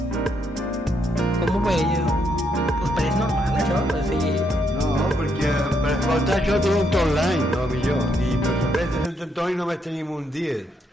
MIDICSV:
0, 0, Header, 1, 7, 480
1, 0, Start_track
1, 0, Key_signature, -3, "minor"
1, 0, Tempo, 606061
1, 686, Time_signature, 4, 2, 24, 8
1, 7172, End_track
2, 0, Start_track
2, 0, Title_t, "Synth texture"
2, 0, Program_c, 0, 99
2, 679, Note_on_c, 0, 86, 87
2, 7172, Note_off_c, 0, 86, 0
2, 7172, End_track
3, 0, Start_track
3, 0, Title_t, "Vibraphone"
3, 0, Program_c, 1, 11
3, 0, Note_on_c, 1, 74, 78
3, 179, Note_off_c, 1, 74, 0
3, 1169, Note_on_c, 1, 82, 102
3, 1412, Note_on_c, 1, 80, 106
3, 1415, Note_off_c, 1, 82, 0
3, 1651, Note_on_c, 1, 82, 103
3, 1656, Note_off_c, 1, 80, 0
3, 1826, Note_off_c, 1, 82, 0
3, 1839, Note_on_c, 1, 82, 71
3, 1887, Note_off_c, 1, 82, 0
3, 1889, Note_on_c, 1, 80, 93
3, 2133, Note_on_c, 1, 82, 99
3, 2135, Note_off_c, 1, 80, 0
3, 2373, Note_on_c, 1, 80, 92
3, 2377, Note_off_c, 1, 82, 0
3, 2614, Note_on_c, 1, 79, 97
3, 2617, Note_off_c, 1, 80, 0
3, 2851, Note_on_c, 1, 77, 101
3, 2857, Note_off_c, 1, 79, 0
3, 3334, Note_on_c, 1, 75, 78
3, 3343, Note_off_c, 1, 77, 0
3, 3778, Note_off_c, 1, 75, 0
3, 4535, Note_on_c, 1, 74, 99
3, 4641, Note_off_c, 1, 74, 0
3, 4775, Note_on_c, 1, 77, 103
3, 5014, Note_on_c, 1, 75, 107
3, 5018, Note_off_c, 1, 77, 0
3, 5496, Note_on_c, 1, 74, 82
3, 5504, Note_off_c, 1, 75, 0
3, 7172, Note_off_c, 1, 74, 0
3, 7172, End_track
4, 0, Start_track
4, 0, Title_t, "Grand piano"
4, 0, Program_c, 2, 0
4, 87, Note_on_c, 2, 55, 83
4, 96, Note_on_c, 2, 60, 72
4, 105, Note_on_c, 2, 62, 73
4, 113, Note_on_c, 2, 63, 75
4, 117, Note_on_c, 2, 70, 84
4, 415, Note_off_c, 2, 55, 0
4, 419, Note_off_c, 2, 60, 0
4, 423, Note_off_c, 2, 62, 0
4, 427, Note_off_c, 2, 63, 0
4, 429, Note_off_c, 2, 70, 0
4, 439, Note_on_c, 2, 56, 73
4, 446, Note_on_c, 2, 60, 70
4, 454, Note_on_c, 2, 62, 69
4, 462, Note_on_c, 2, 65, 68
4, 468, Note_on_c, 2, 74, 83
4, 897, Note_off_c, 2, 56, 0
4, 901, Note_off_c, 2, 60, 0
4, 904, Note_off_c, 2, 62, 0
4, 908, Note_off_c, 2, 65, 0
4, 911, Note_off_c, 2, 74, 0
4, 914, Note_on_c, 2, 56, 86
4, 922, Note_on_c, 2, 60, 86
4, 929, Note_on_c, 2, 62, 81
4, 938, Note_on_c, 2, 65, 84
4, 944, Note_on_c, 2, 70, 107
4, 1261, Note_off_c, 2, 56, 0
4, 1265, Note_off_c, 2, 60, 0
4, 1268, Note_off_c, 2, 62, 0
4, 1273, Note_off_c, 2, 65, 0
4, 1276, Note_off_c, 2, 70, 0
4, 1283, Note_on_c, 2, 56, 75
4, 1290, Note_on_c, 2, 60, 68
4, 1298, Note_on_c, 2, 62, 70
4, 1305, Note_on_c, 2, 65, 72
4, 1311, Note_on_c, 2, 70, 81
4, 1612, Note_off_c, 2, 56, 0
4, 1616, Note_off_c, 2, 60, 0
4, 1620, Note_off_c, 2, 62, 0
4, 1623, Note_off_c, 2, 65, 0
4, 1626, Note_off_c, 2, 70, 0
4, 1633, Note_on_c, 2, 56, 75
4, 1641, Note_on_c, 2, 60, 70
4, 1647, Note_on_c, 2, 62, 68
4, 1654, Note_on_c, 2, 65, 72
4, 1662, Note_on_c, 2, 70, 79
4, 1704, Note_off_c, 2, 56, 0
4, 1708, Note_off_c, 2, 60, 0
4, 1711, Note_off_c, 2, 62, 0
4, 1714, Note_off_c, 2, 65, 0
4, 1718, Note_off_c, 2, 70, 0
4, 2007, Note_on_c, 2, 56, 80
4, 2014, Note_on_c, 2, 60, 73
4, 2023, Note_on_c, 2, 62, 75
4, 2029, Note_on_c, 2, 65, 78
4, 2036, Note_on_c, 2, 70, 96
4, 2334, Note_off_c, 2, 56, 0
4, 2338, Note_off_c, 2, 60, 0
4, 2343, Note_off_c, 2, 62, 0
4, 2345, Note_off_c, 2, 65, 0
4, 2349, Note_off_c, 2, 70, 0
4, 2354, Note_on_c, 2, 56, 78
4, 2360, Note_on_c, 2, 60, 74
4, 2369, Note_on_c, 2, 63, 70
4, 2375, Note_on_c, 2, 55, 67
4, 2383, Note_on_c, 2, 75, 85
4, 2815, Note_off_c, 2, 56, 0
4, 2818, Note_off_c, 2, 60, 0
4, 2822, Note_off_c, 2, 63, 0
4, 2825, Note_off_c, 2, 55, 0
4, 2829, Note_off_c, 2, 75, 0
4, 2836, Note_on_c, 2, 56, 93
4, 2843, Note_on_c, 2, 60, 91
4, 2849, Note_on_c, 2, 63, 86
4, 2858, Note_on_c, 2, 67, 82
4, 2865, Note_on_c, 2, 70, 102
4, 3182, Note_off_c, 2, 56, 0
4, 3186, Note_off_c, 2, 60, 0
4, 3189, Note_off_c, 2, 63, 0
4, 3193, Note_off_c, 2, 67, 0
4, 3196, Note_off_c, 2, 70, 0
4, 3204, Note_on_c, 2, 56, 76
4, 3211, Note_on_c, 2, 60, 69
4, 3219, Note_on_c, 2, 63, 69
4, 3227, Note_on_c, 2, 67, 73
4, 3234, Note_on_c, 2, 70, 85
4, 3533, Note_off_c, 2, 56, 0
4, 3537, Note_off_c, 2, 60, 0
4, 3540, Note_off_c, 2, 63, 0
4, 3544, Note_off_c, 2, 67, 0
4, 3548, Note_off_c, 2, 70, 0
4, 3554, Note_on_c, 2, 56, 78
4, 3557, Note_on_c, 2, 60, 73
4, 3565, Note_on_c, 2, 63, 68
4, 3574, Note_on_c, 2, 67, 67
4, 3581, Note_on_c, 2, 70, 83
4, 3624, Note_off_c, 2, 56, 0
4, 3626, Note_off_c, 2, 60, 0
4, 3630, Note_off_c, 2, 63, 0
4, 3634, Note_off_c, 2, 67, 0
4, 3638, Note_off_c, 2, 70, 0
4, 3921, Note_on_c, 2, 56, 85
4, 3929, Note_on_c, 2, 60, 77
4, 3938, Note_on_c, 2, 63, 75
4, 3944, Note_on_c, 2, 67, 81
4, 3952, Note_on_c, 2, 70, 90
4, 4251, Note_off_c, 2, 56, 0
4, 4256, Note_off_c, 2, 60, 0
4, 4260, Note_off_c, 2, 63, 0
4, 4263, Note_off_c, 2, 67, 0
4, 4267, Note_off_c, 2, 70, 0
4, 4269, Note_on_c, 2, 55, 74
4, 4276, Note_on_c, 2, 60, 74
4, 4284, Note_on_c, 2, 62, 69
4, 4292, Note_on_c, 2, 63, 71
4, 4299, Note_on_c, 2, 74, 85
4, 4732, Note_off_c, 2, 55, 0
4, 4735, Note_off_c, 2, 60, 0
4, 4739, Note_off_c, 2, 62, 0
4, 4743, Note_off_c, 2, 63, 0
4, 4747, Note_off_c, 2, 74, 0
4, 4749, Note_on_c, 2, 55, 91
4, 4757, Note_on_c, 2, 60, 83
4, 4765, Note_on_c, 2, 62, 85
4, 4771, Note_on_c, 2, 63, 84
4, 4778, Note_on_c, 2, 70, 98
4, 5098, Note_off_c, 2, 55, 0
4, 5103, Note_off_c, 2, 60, 0
4, 5106, Note_off_c, 2, 62, 0
4, 5110, Note_off_c, 2, 63, 0
4, 5113, Note_off_c, 2, 70, 0
4, 5121, Note_on_c, 2, 55, 77
4, 5129, Note_on_c, 2, 60, 73
4, 5136, Note_on_c, 2, 58, 74
4, 5145, Note_on_c, 2, 63, 72
4, 5152, Note_on_c, 2, 70, 87
4, 5451, Note_off_c, 2, 55, 0
4, 5455, Note_off_c, 2, 60, 0
4, 5459, Note_off_c, 2, 58, 0
4, 5463, Note_off_c, 2, 63, 0
4, 5467, Note_off_c, 2, 70, 0
4, 5473, Note_on_c, 2, 55, 78
4, 5480, Note_on_c, 2, 60, 68
4, 5487, Note_on_c, 2, 62, 70
4, 5494, Note_on_c, 2, 63, 70
4, 5503, Note_on_c, 2, 70, 84
4, 5544, Note_off_c, 2, 55, 0
4, 5547, Note_off_c, 2, 60, 0
4, 5551, Note_off_c, 2, 62, 0
4, 5554, Note_off_c, 2, 63, 0
4, 5558, Note_off_c, 2, 70, 0
4, 5845, Note_on_c, 2, 55, 83
4, 5852, Note_on_c, 2, 60, 76
4, 5861, Note_on_c, 2, 62, 77
4, 5868, Note_on_c, 2, 63, 77
4, 5874, Note_on_c, 2, 70, 88
4, 6173, Note_off_c, 2, 55, 0
4, 6177, Note_off_c, 2, 60, 0
4, 6181, Note_off_c, 2, 62, 0
4, 6185, Note_off_c, 2, 63, 0
4, 6188, Note_off_c, 2, 70, 0
4, 6192, Note_on_c, 2, 55, 77
4, 6201, Note_on_c, 2, 60, 70
4, 6208, Note_on_c, 2, 62, 72
4, 6214, Note_on_c, 2, 63, 71
4, 6223, Note_on_c, 2, 74, 82
4, 6654, Note_off_c, 2, 55, 0
4, 6658, Note_off_c, 2, 60, 0
4, 6661, Note_off_c, 2, 62, 0
4, 6664, Note_off_c, 2, 63, 0
4, 6669, Note_off_c, 2, 74, 0
4, 6669, Note_on_c, 2, 55, 101
4, 6677, Note_on_c, 2, 60, 89
4, 6685, Note_on_c, 2, 62, 85
4, 6690, Note_on_c, 2, 63, 87
4, 6698, Note_on_c, 2, 70, 112
4, 7019, Note_off_c, 2, 55, 0
4, 7023, Note_off_c, 2, 60, 0
4, 7027, Note_off_c, 2, 62, 0
4, 7029, Note_off_c, 2, 63, 0
4, 7033, Note_off_c, 2, 70, 0
4, 7047, Note_on_c, 2, 55, 77
4, 7055, Note_on_c, 2, 60, 73
4, 7063, Note_on_c, 2, 62, 72
4, 7069, Note_on_c, 2, 63, 74
4, 7077, Note_on_c, 2, 70, 89
4, 7172, Note_off_c, 2, 55, 0
4, 7172, Note_off_c, 2, 60, 0
4, 7172, Note_off_c, 2, 62, 0
4, 7172, Note_off_c, 2, 63, 0
4, 7172, Note_off_c, 2, 70, 0
4, 7172, End_track
5, 0, Start_track
5, 0, Title_t, "Analog synth pad"
5, 0, Program_c, 3, 89
5, 0, Note_on_c, 3, 58, 73
5, 0, Note_on_c, 3, 60, 77
5, 654, Note_off_c, 3, 60, 0
5, 685, Note_on_c, 3, 53, 72
5, 687, Note_on_c, 3, 65, 85
5, 2575, Note_off_c, 3, 58, 0
5, 2587, Note_off_c, 3, 53, 0
5, 2587, Note_off_c, 3, 65, 0
5, 2606, Note_on_c, 3, 51, 82
5, 2606, Note_on_c, 3, 60, 69
5, 2606, Note_on_c, 3, 67, 83
5, 2607, Note_on_c, 3, 56, 74
5, 4269, Note_off_c, 3, 51, 0
5, 4269, Note_off_c, 3, 67, 0
5, 4270, Note_off_c, 3, 56, 0
5, 4270, Note_off_c, 3, 60, 0
5, 4290, Note_on_c, 3, 60, 70
5, 4291, Note_on_c, 3, 58, 70
5, 7172, Note_off_c, 3, 58, 0
5, 7172, Note_off_c, 3, 60, 0
5, 7172, End_track
6, 0, Start_track
6, 0, Title_t, "Fretless electric bass"
6, 0, Program_c, 4, 35
6, 0, Note_on_c, 4, 34, 75
6, 207, Note_off_c, 4, 34, 0
6, 207, Note_on_c, 4, 31, 89
6, 624, Note_off_c, 4, 31, 0
6, 687, Note_on_c, 4, 34, 104
6, 1407, Note_off_c, 4, 34, 0
6, 1407, Note_on_c, 4, 38, 84
6, 2304, Note_off_c, 4, 38, 0
6, 2366, Note_on_c, 4, 36, 102
6, 3327, Note_off_c, 4, 36, 0
6, 3327, Note_on_c, 4, 41, 87
6, 3743, Note_off_c, 4, 41, 0
6, 3803, Note_on_c, 4, 31, 97
6, 4222, Note_off_c, 4, 31, 0
6, 4287, Note_on_c, 4, 36, 75
6, 4448, Note_off_c, 4, 36, 0
6, 4527, Note_on_c, 4, 36, 102
6, 5245, Note_off_c, 4, 36, 0
6, 5245, Note_on_c, 4, 41, 85
6, 6142, Note_off_c, 4, 41, 0
6, 6208, Note_on_c, 4, 34, 98
6, 7167, Note_off_c, 4, 34, 0
6, 7172, End_track
7, 0, Start_track
7, 0, Title_t, "Drums"
7, 103, Note_on_c, 9, 82, 35
7, 182, Note_off_c, 9, 82, 0
7, 207, Note_on_c, 9, 36, 111
7, 208, Note_on_c, 9, 37, 90
7, 209, Note_on_c, 9, 82, 43
7, 286, Note_off_c, 9, 36, 0
7, 287, Note_off_c, 9, 37, 0
7, 288, Note_off_c, 9, 82, 0
7, 341, Note_on_c, 9, 82, 32
7, 420, Note_off_c, 9, 82, 0
7, 449, Note_on_c, 9, 82, 80
7, 528, Note_off_c, 9, 82, 0
7, 581, Note_on_c, 9, 82, 32
7, 660, Note_off_c, 9, 82, 0
7, 688, Note_on_c, 9, 36, 100
7, 688, Note_on_c, 9, 82, 48
7, 767, Note_off_c, 9, 36, 0
7, 768, Note_off_c, 9, 82, 0
7, 822, Note_on_c, 9, 82, 30
7, 901, Note_off_c, 9, 82, 0
7, 928, Note_on_c, 9, 82, 76
7, 1007, Note_off_c, 9, 82, 0
7, 1061, Note_on_c, 9, 82, 30
7, 1140, Note_off_c, 9, 82, 0
7, 1168, Note_on_c, 9, 36, 105
7, 1168, Note_on_c, 9, 37, 100
7, 1169, Note_on_c, 9, 82, 44
7, 1247, Note_off_c, 9, 36, 0
7, 1248, Note_off_c, 9, 37, 0
7, 1248, Note_off_c, 9, 82, 0
7, 1301, Note_on_c, 9, 82, 33
7, 1380, Note_off_c, 9, 82, 0
7, 1408, Note_on_c, 9, 63, 68
7, 1409, Note_on_c, 9, 82, 84
7, 1487, Note_off_c, 9, 63, 0
7, 1488, Note_off_c, 9, 82, 0
7, 1542, Note_on_c, 9, 82, 34
7, 1621, Note_off_c, 9, 82, 0
7, 1648, Note_on_c, 9, 36, 111
7, 1650, Note_on_c, 9, 82, 42
7, 1727, Note_off_c, 9, 36, 0
7, 1729, Note_off_c, 9, 82, 0
7, 1782, Note_on_c, 9, 82, 31
7, 1861, Note_off_c, 9, 82, 0
7, 1888, Note_on_c, 9, 60, 34
7, 1888, Note_on_c, 9, 82, 84
7, 1967, Note_off_c, 9, 60, 0
7, 1967, Note_off_c, 9, 82, 0
7, 2021, Note_on_c, 9, 82, 35
7, 2100, Note_off_c, 9, 82, 0
7, 2127, Note_on_c, 9, 36, 109
7, 2127, Note_on_c, 9, 37, 92
7, 2127, Note_on_c, 9, 82, 42
7, 2206, Note_off_c, 9, 37, 0
7, 2207, Note_off_c, 9, 36, 0
7, 2207, Note_off_c, 9, 82, 0
7, 2261, Note_on_c, 9, 64, 87
7, 2262, Note_on_c, 9, 82, 30
7, 2340, Note_off_c, 9, 64, 0
7, 2341, Note_off_c, 9, 82, 0
7, 2369, Note_on_c, 9, 82, 75
7, 2448, Note_off_c, 9, 82, 0
7, 2499, Note_on_c, 9, 82, 33
7, 2579, Note_off_c, 9, 82, 0
7, 2607, Note_on_c, 9, 36, 95
7, 2609, Note_on_c, 9, 82, 44
7, 2686, Note_off_c, 9, 36, 0
7, 2688, Note_off_c, 9, 82, 0
7, 2742, Note_on_c, 9, 82, 29
7, 2744, Note_on_c, 9, 64, 71
7, 2821, Note_off_c, 9, 82, 0
7, 2823, Note_off_c, 9, 64, 0
7, 2847, Note_on_c, 9, 82, 72
7, 2926, Note_off_c, 9, 82, 0
7, 2978, Note_on_c, 9, 64, 69
7, 2982, Note_on_c, 9, 82, 30
7, 3057, Note_off_c, 9, 64, 0
7, 3061, Note_off_c, 9, 82, 0
7, 3087, Note_on_c, 9, 36, 110
7, 3087, Note_on_c, 9, 37, 98
7, 3087, Note_on_c, 9, 82, 43
7, 3166, Note_off_c, 9, 36, 0
7, 3166, Note_off_c, 9, 37, 0
7, 3166, Note_off_c, 9, 82, 0
7, 3220, Note_on_c, 9, 82, 32
7, 3299, Note_off_c, 9, 82, 0
7, 3325, Note_on_c, 9, 63, 60
7, 3327, Note_on_c, 9, 82, 74
7, 3404, Note_off_c, 9, 63, 0
7, 3407, Note_off_c, 9, 82, 0
7, 3460, Note_on_c, 9, 82, 33
7, 3540, Note_off_c, 9, 82, 0
7, 3566, Note_on_c, 9, 36, 100
7, 3567, Note_on_c, 9, 82, 43
7, 3645, Note_off_c, 9, 36, 0
7, 3646, Note_off_c, 9, 82, 0
7, 3700, Note_on_c, 9, 82, 30
7, 3779, Note_off_c, 9, 82, 0
7, 3805, Note_on_c, 9, 60, 36
7, 3807, Note_on_c, 9, 82, 77
7, 3884, Note_off_c, 9, 60, 0
7, 3886, Note_off_c, 9, 82, 0
7, 3939, Note_on_c, 9, 82, 31
7, 4018, Note_off_c, 9, 82, 0
7, 4046, Note_on_c, 9, 36, 102
7, 4048, Note_on_c, 9, 37, 87
7, 4048, Note_on_c, 9, 82, 41
7, 4125, Note_off_c, 9, 36, 0
7, 4127, Note_off_c, 9, 37, 0
7, 4127, Note_off_c, 9, 82, 0
7, 4183, Note_on_c, 9, 82, 31
7, 4262, Note_off_c, 9, 82, 0
7, 4286, Note_on_c, 9, 63, 85
7, 4288, Note_on_c, 9, 82, 68
7, 4365, Note_off_c, 9, 63, 0
7, 4367, Note_off_c, 9, 82, 0
7, 4413, Note_on_c, 9, 60, 63
7, 4423, Note_on_c, 9, 82, 30
7, 4492, Note_off_c, 9, 60, 0
7, 4502, Note_off_c, 9, 82, 0
7, 4526, Note_on_c, 9, 36, 98
7, 4531, Note_on_c, 9, 82, 43
7, 4605, Note_off_c, 9, 36, 0
7, 4610, Note_off_c, 9, 82, 0
7, 4662, Note_on_c, 9, 82, 31
7, 4741, Note_off_c, 9, 82, 0
7, 4768, Note_on_c, 9, 82, 78
7, 4847, Note_off_c, 9, 82, 0
7, 4901, Note_on_c, 9, 82, 30
7, 4980, Note_off_c, 9, 82, 0
7, 5006, Note_on_c, 9, 36, 107
7, 5008, Note_on_c, 9, 37, 99
7, 5009, Note_on_c, 9, 82, 45
7, 5085, Note_off_c, 9, 36, 0
7, 5087, Note_off_c, 9, 37, 0
7, 5088, Note_off_c, 9, 82, 0
7, 5141, Note_on_c, 9, 82, 31
7, 5220, Note_off_c, 9, 82, 0
7, 5245, Note_on_c, 9, 63, 62
7, 5247, Note_on_c, 9, 82, 76
7, 5324, Note_off_c, 9, 63, 0
7, 5327, Note_off_c, 9, 82, 0
7, 5381, Note_on_c, 9, 82, 33
7, 5460, Note_off_c, 9, 82, 0
7, 5486, Note_on_c, 9, 36, 99
7, 5488, Note_on_c, 9, 82, 44
7, 5565, Note_off_c, 9, 36, 0
7, 5567, Note_off_c, 9, 82, 0
7, 5618, Note_on_c, 9, 82, 29
7, 5697, Note_off_c, 9, 82, 0
7, 5723, Note_on_c, 9, 60, 33
7, 5726, Note_on_c, 9, 82, 75
7, 5802, Note_off_c, 9, 60, 0
7, 5805, Note_off_c, 9, 82, 0
7, 5858, Note_on_c, 9, 82, 33
7, 5938, Note_off_c, 9, 82, 0
7, 5965, Note_on_c, 9, 37, 93
7, 5965, Note_on_c, 9, 82, 41
7, 5966, Note_on_c, 9, 36, 100
7, 6044, Note_off_c, 9, 37, 0
7, 6045, Note_off_c, 9, 36, 0
7, 6045, Note_off_c, 9, 82, 0
7, 6098, Note_on_c, 9, 64, 78
7, 6098, Note_on_c, 9, 82, 28
7, 6177, Note_off_c, 9, 82, 0
7, 6178, Note_off_c, 9, 64, 0
7, 6205, Note_on_c, 9, 82, 72
7, 6284, Note_off_c, 9, 82, 0
7, 6338, Note_on_c, 9, 82, 30
7, 6418, Note_off_c, 9, 82, 0
7, 6446, Note_on_c, 9, 82, 42
7, 6447, Note_on_c, 9, 36, 96
7, 6525, Note_off_c, 9, 82, 0
7, 6526, Note_off_c, 9, 36, 0
7, 6580, Note_on_c, 9, 82, 30
7, 6581, Note_on_c, 9, 60, 41
7, 6581, Note_on_c, 9, 64, 83
7, 6659, Note_off_c, 9, 82, 0
7, 6660, Note_off_c, 9, 60, 0
7, 6660, Note_off_c, 9, 64, 0
7, 6686, Note_on_c, 9, 82, 82
7, 6765, Note_off_c, 9, 82, 0
7, 6817, Note_on_c, 9, 64, 75
7, 6819, Note_on_c, 9, 82, 31
7, 6896, Note_off_c, 9, 64, 0
7, 6898, Note_off_c, 9, 82, 0
7, 6926, Note_on_c, 9, 37, 108
7, 6927, Note_on_c, 9, 36, 101
7, 6927, Note_on_c, 9, 82, 42
7, 7005, Note_off_c, 9, 37, 0
7, 7006, Note_off_c, 9, 36, 0
7, 7006, Note_off_c, 9, 82, 0
7, 7060, Note_on_c, 9, 82, 30
7, 7139, Note_off_c, 9, 82, 0
7, 7172, End_track
0, 0, End_of_file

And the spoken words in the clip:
Com ho veieu? Us pareix normal, això? O sigui... No, perquè per escoltar això tenim tot l'any, no, millor. I per la festa de Sant Antoni només tenim un dia.